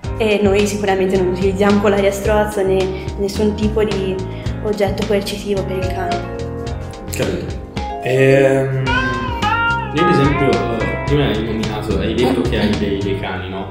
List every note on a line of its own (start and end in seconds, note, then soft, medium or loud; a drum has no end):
0.03 0.26 G#1 medium
0.03 0.86 G#2 medium
0.03 0.87 G3 medium
0.03 0.87 C4 medium
0.03 0.85 D#4 medium
0.03 kick medium
0.03 closed hi-hat medium
0.31 closed hi-hat soft
0.46 1.11 G#1 medium
0.46 kick medium
0.59 snare medium
0.59 closed hi-hat medium
0.86 1.15 C4 soft
0.86 1.14 D#4 soft
0.86 closed hi-hat medium
0.90 1.14 G3 soft
1.14 1.37 C2 medium
1.14 1.67 G#2 soft
1.14 1.69 G3 medium
1.14 1.70 C4 medium
1.14 1.72 D#4 medium
1.14 closed hi-hat medium
1.42 1.64 G1 medium
1.42 kick medium
1.42 closed hi-hat medium
1.68 1.97 G#1 medium
1.68 2.24 G#2 medium
1.68 2.25 G3 medium
1.68 2.25 C4 medium
1.68 2.28 D#4 medium
1.68 snare medium
1.68 closed hi-hat medium
1.97 2.19 C2 medium
1.97 closed hi-hat medium
2.23 2.47 C#2 medium
2.23 3.33 C#3 medium
2.23 3.34 E3 medium
2.23 kick medium
2.23 closed hi-hat medium
2.27 3.36 G#3 medium
2.27 3.36 D#4 medium
2.52 closed hi-hat soft
2.66 3.32 C#2 medium
2.80 snare medium
2.80 closed hi-hat medium
3.07 kick medium
3.07 closed hi-hat medium
3.34 3.57 E2 medium
3.34 3.88 C#3 medium
3.34 3.90 E3 medium
3.34 3.92 G#3 medium
3.34 3.92 D#4 medium
3.34 closed hi-hat medium
3.62 3.85 C2 medium
3.62 kick medium
3.62 closed hi-hat medium
3.90 4.13 C#2 medium
3.90 4.44 C#3 medium
3.90 4.46 E3 medium
3.90 4.47 G#3 medium
3.90 4.47 D#4 medium
3.90 snare medium
3.90 closed hi-hat medium
4.18 4.40 A1 medium
4.18 closed hi-hat medium
4.44 4.68 A#1 loud
4.44 5.54 A#2 medium
4.44 5.57 F3 medium
4.44 kick medium
4.44 closed hi-hat medium
4.48 5.58 G#3 medium
4.48 5.58 C#4 medium
4.73 closed hi-hat medium
4.87 5.53 A#1 medium
4.87 kick medium
5.02 snare medium
5.02 closed hi-hat medium
5.30 closed hi-hat medium
5.56 5.78 C#2 medium
5.56 6.09 A#2 medium
5.56 6.12 F3 medium
5.56 6.13 G#3 medium
5.56 6.13 C#4 medium
5.56 closed hi-hat medium
5.69 5.83 F4 medium
5.69 5.82 C#5 medium
5.82 6.05 G#1 medium
5.82 5.95 G#4 medium
5.82 5.95 F5 medium
5.82 kick medium
5.82 closed hi-hat medium
5.96 6.10 G#4 medium
5.96 6.10 F5 medium
6.09 6.33 A#1 medium
6.09 6.66 A#2 medium
6.09 6.66 F3 medium
6.09 6.68 G#3 medium
6.09 6.24 F4 medium
6.09 6.23 C#5 medium
6.09 snare medium
6.09 closed hi-hat medium
6.14 6.68 C#4 medium
6.23 6.64 C#4 medium
6.23 6.63 A#4 medium
6.39 6.61 E1 medium
6.39 closed hi-hat medium
6.64 6.89 F1 medium
6.64 7.76 F2 medium
6.64 8.29 D#3 medium
6.64 8.29 G#3 medium
6.64 kick medium
6.64 closed hi-hat medium
6.70 8.29 C4 medium
6.93 closed hi-hat medium
7.08 7.73 F1 medium
7.08 snare soft
7.22 snare medium
7.22 closed hi-hat medium
7.49 kick medium
7.49 closed hi-hat medium
7.76 7.90 C5 medium
7.76 7.89 G#5 medium
7.76 kick medium
7.76 snare medium
7.90 8.03 G#4 medium
7.90 8.03 F5 medium
8.03 8.17 D#5 medium
8.17 8.30 D#4 medium
8.17 8.29 C5 medium
8.30 8.45 D#4 medium
8.30 8.44 C5 medium
8.44 8.85 C4 soft
8.44 8.84 G#4 medium
8.85 9.31 G#1 medium
8.85 9.95 G#2 medium
8.85 9.96 G3 medium
8.85 9.32 C5 medium
8.85 kick medium
8.85 closed hi-hat medium
8.85 crash medium
8.89 9.98 C4 medium
8.89 9.99 D#4 medium
9.14 closed hi-hat medium
9.28 9.42 A#4 medium
9.28 kick medium
9.41 9.64 G1 medium
9.41 9.87 A#4 medium
9.41 snare medium
9.41 closed hi-hat medium
9.69 10.14 C2 medium
9.69 closed hi-hat medium
9.87 9.97 G#4 medium
9.96 10.79 G#2 medium
9.96 10.80 G3 medium
9.96 10.80 C4 medium
9.96 10.79 D#4 medium
9.96 10.26 G#4 medium
9.96 closed hi-hat medium
10.24 10.47 G#1 medium
10.24 10.80 F4 medium
10.24 kick medium
10.24 closed hi-hat medium
10.52 10.74 A#1 medium
10.52 snare loud
10.52 closed hi-hat medium
10.79 11.02 C2 medium
10.79 11.08 G3 soft
10.79 11.08 C4 soft
10.79 11.07 D#4 soft
10.79 12.42 E4 medium
10.79 closed hi-hat medium
11.06 11.52 C#2 medium
11.06 12.16 C#3 medium
11.06 12.18 E3 medium
11.06 kick medium
11.06 closed hi-hat medium
11.11 12.19 G#3 medium
11.34 closed hi-hat medium
11.63 11.85 C2 medium
11.63 snare medium
11.63 closed hi-hat medium
11.90 12.34 E2 medium
11.90 kick medium
11.90 closed hi-hat medium
12.17 13.00 C#3 medium
12.17 13.01 E3 medium
12.17 13.02 G#3 medium
12.17 12.99 D#4 medium
12.17 closed hi-hat medium
12.45 12.68 C#2 medium
12.45 kick medium
12.45 closed hi-hat medium
12.73 12.96 D#2 medium
12.73 snare medium
12.73 closed hi-hat medium
13.00 13.23 A1 medium
13.00 13.24 G#3 soft
13.00 13.24 D#4 medium
13.00 closed hi-hat medium
13.05 13.24 E3 soft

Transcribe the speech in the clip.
E noi sicuramente non utilizziamo colaria a strozzo né nessun tipo di oggetto coercitivo per il cane. Capito. Ehm... Io ad esempio, uh, prima hai nominato, hai detto che hai dei, dei cani, no?